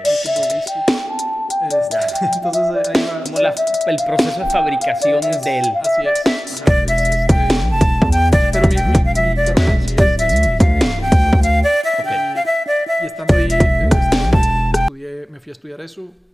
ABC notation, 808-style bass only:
X:1
M:4/4
L:1/16
Q:1/4=145
K:Ephr
V:1 name="808-style bass" clef=bass
z16 | z16 | z16 | z16 |
E,,,6 E,,,3 B,,, E,,, E,,,2 E,,3 | E,,,2 F,,, E,,,2 E,, E,,,6 E,, E,,,3 | D,,,3 D,,3/2 D,,,3/2 D,,2 C,,,3 D,,2 D,,3 | z16 |
E,,,3 E,,,2 E,, E,,,3 B,,, E,,,6 |]